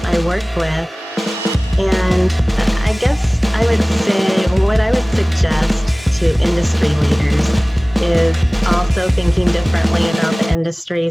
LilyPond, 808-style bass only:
\new Staff \with { instrumentName = "808-style bass" } { \clef bass \time 4/4 \key bes \minor \tempo 4 = 159 bes,,2 r2 | bes,,4. ees,4 f,,4 r8 | bes,,4. ees,4 r4. | bes,,4. ees,4 f,,4 r8 |
bes,,4. ees,4 ees,8 des,4 | bes,,4. ees,4 f,,4 r8 | bes,,4. ees,4 r4. | }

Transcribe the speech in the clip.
I work with. And I guess I would say what I would suggest to industry leaders is also thinking differently about the industry.